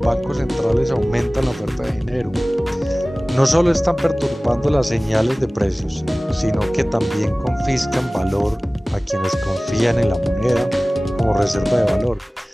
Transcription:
Already playing: B1 D#3 F#3 B3 F#4
0.03 C#5, kick
0.26 B1 B4
0.38 B1
0.49 B1 A#4, snare
0.72 B1, kick
0.84 B1
0.96 B1 G#4, kick
1.19 B1, kick
1.42 B1, snare
1.66 B1
1.89 F#1 C#3 F#3 A#3, kick
2.12 F#1
2.24 F#1
2.35 F#1 A#4, snare
2.58 F#1, kick
2.70 F#1
2.82 F#1 C#5, kick
3.05 F#1 D#5
3.28 F#1 D#5, snare
3.52 F#1, kick
3.75 C#2 D#3 G#3 C#4 G#4 C#5, kick
3.98 C#2
4.10 C#2
4.21 C#2, snare
4.44 C#2 C#5, kick
4.56 C#2
4.68 C#2, kick
4.91 C#2
5.14 C#2, snare
5.38 C#2
5.61 D#2 D#3 F#3 A#3 F#4, kick
5.84 D#2
5.96 D#2
6.07 D#2 D#5, snare
6.30 D#2, kick
6.42 D#2
6.54 D#2 A#4, kick
6.77 D#2
7.00 D#2 A#4, snare
7.24 C#2 C#3 F3 G#3 F4 C#5, kick
7.47 F5, kick
7.70 C#2
7.82 C#2
7.93 C#2, snare
8.16 C#2, kick
8.28 C#2
8.40 C#2, kick
8.63 C#2, kick
8.87 kick, snare
9.10 C#5
9.33 F#1 C#3 F#3 G#3 F#4, kick, closed hi-hat, crash
9.45 F#1
9.56 F#4 G#4 D#5, closed hi-hat
9.68 F#1 C#4 F#4 G#4, closed hi-hat
9.80 C#5, snare, closed hi-hat
9.91 F#1
10.02 F#1 C#4 F#4 G#4, kick, closed hi-hat
10.14 closed hi-hat
10.26 F#1 C#5, kick, closed hi-hat
10.49 F#1 C#4 F#4 A#4, closed hi-hat
10.61 closed hi-hat
10.72 F#1 C#5, snare, clap, closed hi-hat
10.96 F1 C#4 F#4 G#4, closed hi-hat
11.07 closed hi-hat
11.19 F#1 F5, kick, closed hi-hat
11.31 F#1
11.42 F#4 G#4 D#5, closed hi-hat
11.54 F#1 C#4 F#4 G#4, closed hi-hat
11.66 snare, closed hi-hat
11.77 F#1
11.89 F#1 C#4 F#4 G#4 D#5, kick, closed hi-hat
12.00 closed hi-hat

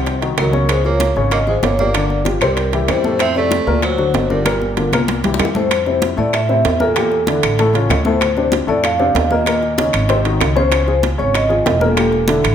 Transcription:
Already playing: C2 C3 C4 C5
0.06 high bongo, high conga, high timbale
0.21 D#3 D#4 F#4, high bongo, high conga, high timbale
0.37 C#2 D#3 F#3 D#4 F#4 A#4, high bongo, low bongo, high conga, high timbale, low timbale, claves
0.53 C#3 C#4 C#5, high bongo, high conga
0.69 G#3 C5, high bongo, high conga, high timbale, claves
0.84 F3 A#3 F4 G#4 C#5, high bongo, high conga
1.00 high bongo, high conga, high timbale, low timbale
1.16 G#1 C#3 C#4 C#5, high conga
1.31 A#3 D#5, high bongo, high conga, high timbale, claves
1.47 F3 G#3 F4 G#4 C5, high bongo, high conga
1.63 G1 A#3 C#5, high bongo, low bongo, high conga, high timbale, low timbale
1.78 F3 A#3 F4 G4 D5, high bongo, high conga
1.94 D3 D4 D5, high bongo, high conga, high timbale, claves
2.10 high bongo, high conga
2.25 F3 F4 G4, high bongo, high conga, high timbale, low timbale
2.41 C2 C3 G3 C4 A#4 C5, high conga, high timbale, claves
2.57 high bongo, high conga, high timbale
2.72 E3 E4 G4, high bongo, high conga, high timbale
2.88 F2 E3 G3 E4 G4 C5, high bongo, low bongo, high conga, high timbale, low timbale, claves
3.04 A2 A3 A4, high bongo, high conga
3.19 C4 E5, high bongo, high conga, high timbale, claves
3.35 C3 A3 C4 E4 D5, high bongo, high conga
3.51 high bongo, high conga, high timbale, low timbale
3.67 D2 A#2 A#3 A#4, high conga
3.82 F#3 C5, high bongo, high conga, high timbale, claves
3.98 D3 D4 F#4, high bongo, high conga
4.14 G1, high bongo, low bongo, high conga, high timbale, low timbale
4.29 D3 G3 D4 F4 A#4, high bongo, high conga
4.45 A#2 A#3 A#4, high bongo, high conga, high timbale, claves
4.62 high bongo, high conga
4.77 D3 D4 F4, high bongo, high conga, high timbale, low timbale
4.92 C2 A#2 A#3 A#4, high conga, high timbale, claves
5.08 high bongo, low conga, high timbale
5.24 E3 E4 G4, high bongo, low conga, high timbale
5.34 high bongo
5.39 F2 E3 E4 G4, low conga, high timbale, low timbale, claves
5.45 low bongo
5.55 A2 A3 A4 C5, low bongo, low conga
5.71 high bongo, high conga, high timbale, claves
5.86 C3 C4 E4, high bongo, high conga
6.02 high bongo, high conga, high timbale, low timbale
6.17 A2 A3 A4 D5, high conga
6.33 E5, high bongo, high conga, high timbale, claves
6.49 C3 C4 E4, high bongo, high conga
6.65 E2, high bongo, low bongo, high conga, high timbale, low timbale
6.80 A#2 A#3 A4 A#4, high bongo, high conga
6.96 A#2 A#3 G4, high bongo, high conga, high timbale, claves
7.12 high bongo, high conga
7.27 D3 D4 E4, high bongo, high conga, high timbale, low timbale
7.43 A1, high conga, high timbale, claves
7.58 A2 A3 A4, high bongo, high conga, high timbale
7.74 C#3 C#4 F4, high bongo, high conga, high timbale
7.89 D2, high bongo, low bongo, high conga, high timbale, low timbale, claves
8.05 A2 A3 A4 C5, high bongo, high conga
8.21 high bongo, high conga, high timbale, claves
8.37 C3 C4 D4, high bongo, high conga
8.52 high bongo, high conga, high timbale, low timbale
8.67 F2 A2 A3 A4 D5, high conga
8.84 F5, high bongo, high conga, high timbale, claves
8.99 C3 C4 D4, high bongo, high conga
9.15 D#2, high bongo, low bongo, high conga, high timbale, low timbale
9.31 A#2 A#3 A#4 D#5, high bongo, high conga
9.46 A#2 A#3 A#4, high bongo, high conga, high timbale, claves
9.62 high bongo, high conga
9.78 C#3 C#4 D#4, high bongo, high conga, high timbale, low timbale
9.93 G#1, high conga, high timbale, claves
10.09 C3 C4 C5, high bongo, high conga, high timbale
10.25 D#3 D#4 F#4, high bongo, high conga, high timbale
10.41 C#2, high bongo, low bongo, high conga, high timbale, low timbale, claves
10.56 C#3 C#4 C5, high bongo, high conga
10.72 high bongo, high conga, high timbale, claves
10.87 F3 F4 G#4, high bongo, high conga
11.03 high bongo, high conga, high timbale, low timbale
11.18 G#1 C#3 C#4 C#5, high conga
11.34 D#5, high bongo, high conga, high timbale, claves
11.49 F3 F4 G#4, high bongo, high conga
11.66 E1, high bongo, low bongo, high conga, high timbale, low timbale
11.80 A#2 A#3 A4 A#4, high bongo, high conga
11.96 A#2 A#3 G4, high bongo, high conga, high timbale, claves
12.12 high bongo, high conga
12.28 D3 D4 E4, high bongo, high conga, high timbale, low timbale
12.43 A1, high conga, high timbale, claves

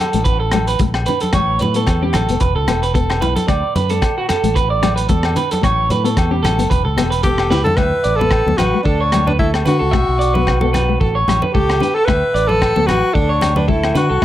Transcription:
Already playing: A4
0.00 low agogo
0.13 A1 A3, closed hi-hat
0.24 B4, kick, closed hi-hat
0.40 A4
0.52 A3, cross-stick, closed hi-hat, high conga, low agogo
0.67 B4, closed hi-hat
0.79 A#1 A3, kick, closed hi-hat
0.94 cross-stick, low agogo
1.06 D4 B4, closed hi-hat, low conga
1.20 A4, closed hi-hat, high conga
1.33 A1 A3 C#5, kick, cross-stick, closed hi-hat, low agogo
1.59 A2 B4, closed hi-hat, high conga, low conga
1.74 B3 A4, closed hi-hat
1.87 E2, kick, cross-stick, closed hi-hat, low agogo
2.02 C#4 G4
2.13 A1 A4, cross-stick, closed hi-hat, high conga, low conga, low agogo
2.28 F1 B3, closed hi-hat
2.40 E1 B4, kick, closed hi-hat
2.56 C#2 A4
2.67 E1 B3, cross-stick, closed hi-hat, high conga, low agogo
2.83 B4, closed hi-hat
2.94 B3 A4, kick, closed hi-hat
3.10 cross-stick, low agogo
3.21 B1 E4 B4, closed hi-hat, low conga
3.36 A4, closed hi-hat, high conga
3.48 D2 A3 D5, kick, cross-stick, closed hi-hat, low agogo
3.75 F#2 B4, closed hi-hat, high conga, low conga
3.89 A4, muted nylon-string guitar stroke, closed hi-hat
4.02 kick, cross-stick, closed hi-hat, low agogo
4.18 F#4
4.29 A4, cross-stick, closed hi-hat, high conga, low conga, low agogo
4.43 A1 A3, closed hi-hat
4.55 B4, kick, closed hi-hat
4.70 D5
4.82 A3, cross-stick, closed hi-hat, high conga, low agogo
4.96 B4, closed hi-hat
5.09 E2 A3 A4, kick, closed hi-hat
5.23 cross-stick, low agogo
5.35 D4 B4, closed hi-hat, low conga
5.51 A4, closed hi-hat, high conga
5.61 A1 A3 C#5, kick, cross-stick, closed hi-hat, low agogo
5.90 A2 B4, closed hi-hat, high conga, low conga
6.04 B3 A4, closed hi-hat
6.17 E2, kick, cross-stick, closed hi-hat, low agogo
6.31 C#4 G4
6.43 A1 A4, cross-stick, closed hi-hat, high conga, low conga, low agogo
6.58 F#1 B3, closed hi-hat, high conga
6.70 E1 B4, kick, closed hi-hat
6.85 C#2 A4
6.97 E1 B3, cross-stick, closed hi-hat, high conga, low conga, low agogo
7.10 B4, closed hi-hat
7.23 B3 G4 A4, kick, closed hi-hat
7.38 cross-stick, low agogo
7.50 C#2 E4 B4, snare, low conga
7.64 A4, muted clean electric guitar stroke, floor tom, high conga
7.76 D2 A3 B4 E5, kick, cross-stick, low agogo
8.04 A1 D5, closed hi-hat
8.16 A4 B4
8.20 B3, high conga
8.31 kick, cross-stick, low agogo
8.46 D2 B3, high conga
8.57 A1 F#4 B4, cross-stick, closed hi-hat, high conga, low conga, low agogo
8.74 A3
8.83 D2 D4 A4, kick
9.00 C#5
9.12 A3, cross-stick, closed hi-hat, high conga, low agogo
9.27 D4 B4, high conga, low conga
9.39 A3 E4 A4, kick
9.54 cross-stick, low agogo
9.65 D3 D4 F#4 B4, closed hi-hat, low conga
9.79 C#2 A4
9.91 B1 A3 E5, kick, cross-stick, low agogo
10.09 B1
10.19 D5, closed hi-hat
10.34 B3 B4, high conga
10.47 kick, cross-stick, low agogo
10.61 B3 A4, high conga
10.73 B4, cross-stick, closed hi-hat, high conga, low conga, low agogo
10.89 A3
11.00 A1 A4, kick
11.15 C#5
11.28 A1 A3, cross-stick, closed hi-hat, high conga, low agogo
11.42 B4, high conga, low conga
11.52 C#2 A3 G4 A4, kick
11.69 cross-stick, low agogo
11.80 D4 B4, closed hi-hat, low conga
11.94 A4
12.05 D2 A3 B4 E5, kick, cross-stick, low agogo
12.34 A1 D5, closed hi-hat
12.47 A4 B4, high conga
12.62 kick, cross-stick, low agogo
12.76 D2 B3 A4, high conga
12.87 A1 F#4 B4, cross-stick, closed hi-hat, high conga, low conga, low agogo
13.13 D2 D4 A4, kick
13.29 C#5
13.41 muted nylon-string guitar stroke, cross-stick, closed hi-hat, high conga, low agogo
13.56 D4 B4, high conga, low conga
13.68 A3 E4 A4, kick
13.84 cross-stick, low agogo
13.95 D3 D4 F#4 B4, closed hi-hat, low conga
14.10 C2 A4
14.22 A3

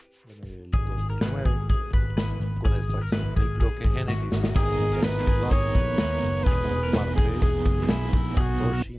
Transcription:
0.73 G#1 G#4, kick, closed hi-hat
0.97 G#1, closed hi-hat
1.10 A#4
1.21 G#1 B4, snare, closed hi-hat
1.45 G#1 G#4, kick, closed hi-hat
1.69 G#4, kick, closed hi-hat
1.93 G#1 B4, kick, closed hi-hat
2.16 G#1 B4, snare, closed hi-hat
2.40 G#1, closed hi-hat
2.65 G#1 G#4, kick, closed hi-hat
2.88 G#1, closed hi-hat
3.01 A#4
3.12 G#1 B4, snare, closed hi-hat
3.36 G#1 G#4, kick, closed hi-hat
3.60 G#4, kick, closed hi-hat
3.84 G#1, kick, closed hi-hat
4.08 G#1 F#4, snare
4.32 G#1, snare
4.44 snare
4.55 G#1 G#2 D#3 G#3 B3 D#4 G#4 A#4, kick, crash
4.79 G#1, closed hi-hat
4.93 A#4
5.03 G#1 G#3 B3 D#4 A#4 B4, snare, closed hi-hat
5.27 G#1 G#3 B3 D#4 G#4 A#4, kick, closed hi-hat
5.50 G#1 G#2 D#3 G#3 B3 D#4 G#4 A#4 C#5, kick, closed hi-hat
5.75 A#1 B4, kick, closed hi-hat
5.97 D#2 G#3 B3 D#4 A#4 B4, snare, closed hi-hat
6.22 F#1, open hi-hat
6.44 E1 E3 G#3 B3 G#4 B4, kick, closed hi-hat
6.48 D#4 G#4
6.71 E1, closed hi-hat
6.83 A#4
6.92 E1 G#3 B3 D#4 G#4 B4, snare, closed hi-hat
7.16 E1 D#4 G#4, kick, closed hi-hat
7.20 B3
7.40 E1 E3 G#3 B3 D#4 G#4, kick, closed hi-hat
7.65 F#1, kick, closed hi-hat
7.89 B1 G#3 B3 D#4 E4 G#4, snare, closed hi-hat
8.13 A#1 B3 D#4 G#4, kick, open hi-hat
8.37 B1 B2 F#3 B3 D#4 F#4 G#4, kick, closed hi-hat
8.61 B1, closed hi-hat
8.73 A#4

